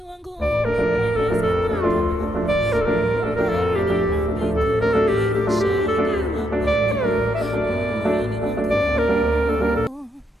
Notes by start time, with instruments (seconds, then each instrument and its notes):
0.39 double bass D2, clarinet D5
0.53 double bass A1
0.65 upright piano A3 D4, clarinet A#4
0.78 upright piano F3 A3 D4
0.91 double bass A1
1.16 upright piano A3 D4, clarinet A4
1.29 upright piano F3 A3 D4, clarinet A#4
1.43 double bass F2, clarinet A4
1.69 upright piano A3 D4, clarinet F4
1.83 upright piano F3 A3 D4
1.95 double bass D2
2.20 upright piano A3 D4
2.34 upright piano F3 A3 D4
2.47 double bass D2, clarinet D5
2.60 double bass A1
2.72 upright piano A3 D4, clarinet A#4
2.82 clarinet A4
2.86 upright piano F3 A3 D4, clarinet A#4
2.99 double bass A1
3.23 upright piano A3 D4, clarinet A4
3.36 upright piano F3 A3 D4, clarinet A#4
3.49 double bass F2, clarinet A4
3.76 upright piano A3 D4, clarinet G4
3.88 upright piano F3 A3 D4
4.03 double bass D2
4.28 upright piano A3 D4
4.41 upright piano F3 A3 D4
4.54 double bass D2, clarinet A4
4.68 double bass A1
4.80 upright piano A3 D4, clarinet A#4
4.93 upright piano F#3 A3 D4, clarinet A4
5.07 double bass A1, clarinet G4
5.34 upright piano A3 D4, clarinet G4
5.46 upright piano F#3 A3 D4, clarinet F4
5.59 double bass F#2, clarinet G4
5.84 upright piano A3 D4
5.88 clarinet A4
5.97 upright piano F#3 A3 D4
6.10 double bass D2
6.36 upright piano A3 D4
6.50 upright piano F#3 A3 D4
6.63 double bass D2
6.67 clarinet D5
6.77 double bass A1
6.88 upright piano A3 D4
6.92 clarinet A#4
7.01 upright piano F#3 A3 D4
7.16 double bass A1
7.35 clarinet E5
7.40 upright piano A3 D4, clarinet D5
7.52 upright piano F#3 A3 D4
7.67 double bass F#2
7.90 upright piano A3 E4
8.04 upright piano F#3 A3 D4
8.19 double bass A1
8.41 upright piano A3 D4
8.56 upright piano F#3 A3 D4
8.70 double bass G1, clarinet D5
8.84 double bass D2
8.94 upright piano A#3 D4
8.98 clarinet A#4
9.08 upright piano G3 A#3 D4
9.21 double bass D2
9.47 upright piano A#3 D4, clarinet A4
9.60 upright piano G3 A#3 D4, clarinet A#4
9.73 double bass A#1, clarinet A4